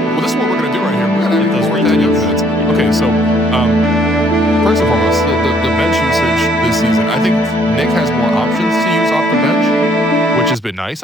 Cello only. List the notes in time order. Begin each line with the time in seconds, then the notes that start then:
Already playing: B3
0.81 G3
1.83 A3
2.34 A3
3.82 D4
4.31 D4
4.80 E4
5.29 E4
6.79 A3
7.80 B3
8.55 E4
9.33 D4
9.82 E4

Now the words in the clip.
Well, this is what we're gonna do right here. We gotta advocate for more Thad. Young minutes. Yeah. Okay, so um, first and foremost, the, the the bench usage this season. I think Nick has more options to use off the bench, which has been nice.